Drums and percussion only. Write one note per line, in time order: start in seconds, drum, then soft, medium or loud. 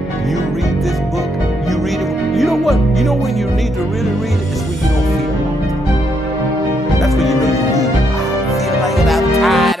0.62 taiko medium
1.40 taiko medium
2.70 taiko medium
3.49 taiko medium
4.03 taiko high medium
4.30 taiko low-mid medium
4.56 taiko low medium
4.82 taiko medium
5.86 taiko medium
6.90 taiko loud
7.94 taiko medium
8.98 taiko loud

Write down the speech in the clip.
you read this book, you read it. You know what? You know when you need to really read it? It's when you don't feel like it. That's when you know you need it. I don't feel like it. I'm tired.